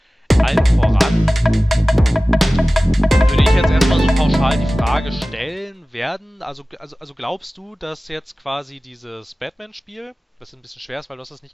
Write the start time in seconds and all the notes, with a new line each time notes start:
0.30 A1, kick, closed hi-hat
0.40 low woodblock
0.48 closed hi-hat
0.57 kick, low woodblock
0.65 closed hi-hat
0.83 kick, low woodblock
1.00 A1, snare, closed hi-hat, low woodblock
1.28 closed hi-hat, low woodblock
1.36 closed hi-hat
1.46 low woodblock
1.53 closed hi-hat
1.71 A1, closed hi-hat, low woodblock
1.88 closed hi-hat, low woodblock
1.98 kick
2.06 closed hi-hat
2.16 low woodblock
2.33 low woodblock
2.41 E1, snare, closed hi-hat
2.59 low woodblock
2.68 closed hi-hat
2.76 closed hi-hat, low woodblock
2.93 G1, closed hi-hat
3.03 low woodblock
3.11 G1 C4 C5, kick, closed hi-hat
3.21 low woodblock
3.29 closed hi-hat
3.38 A#3, kick
3.46 A4, closed hi-hat, low woodblock
3.54 F3
3.64 kick, low woodblock
3.81 G1, snare, closed hi-hat
3.91 low woodblock
3.97 D5 A5
4.08 closed hi-hat, low woodblock
4.16 closed hi-hat
4.34 E4, closed hi-hat, low woodblock
4.51 G1, closed hi-hat, low woodblock
4.69 closed hi-hat
4.79 kick, low woodblock
4.87 A4, closed hi-hat
4.96 low woodblock
5.21 A1 C5, snare, closed hi-hat, low woodblock
5.39 low woodblock
5.49 closed hi-hat
5.57 D5, closed hi-hat
5.67 low woodblock
5.74 C5, closed hi-hat
5.84 low woodblock